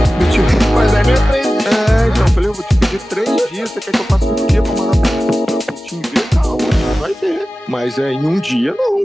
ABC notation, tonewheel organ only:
X:1
M:4/4
L:1/16
Q:"Swing 16ths" 1/4=108
K:G#m
V:1 name="Tonewheel organ"
[B,DFG]6- [B,DFG] [B,DFG] z2 [B,DFG] z4 z | z6 z [A,CEG] z6 [A,CEG]2- | [A,CEG]6- [A,CEG] [A,CEG] z6 [B,DFG]2 | [B,DFG]2 z12 z2 |]